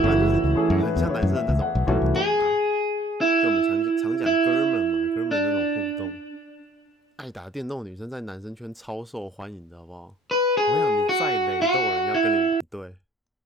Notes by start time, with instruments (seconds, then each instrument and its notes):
Already playing: grand piano E3 A3 C#4 F#4 A4, clean electric guitar E4
0.03 fingered electric bass F#1, grand piano E3 A3 C#4 F#4
0.44 fingered electric bass C#2
0.55 grand piano E3 A3 C#4 G#4, muted fingered electric bass stroke
0.70 fingered electric bass F#2
0.83 grand piano B4
0.96 fingered electric bass E2
1.08 grand piano C#5, muted fingered electric bass stroke
1.23 fingered electric bass F#2
1.35 grand piano E5
1.49 fingered electric bass C#2
1.61 grand piano F#5
1.75 fingered electric bass B1
1.87 fingered electric bass B1, grand piano E3 A3 C#4 F#4
2.02 fingered electric bass C2
2.16 clean electric guitar G#4
3.21 clean electric guitar E4
4.26 clean electric guitar E4
5.31 clean electric guitar D4
10.31 clean electric guitar B4
10.57 clean electric guitar G#4
11.09 clean electric guitar F#4
11.62 clean electric guitar F#4
12.14 clean electric guitar E4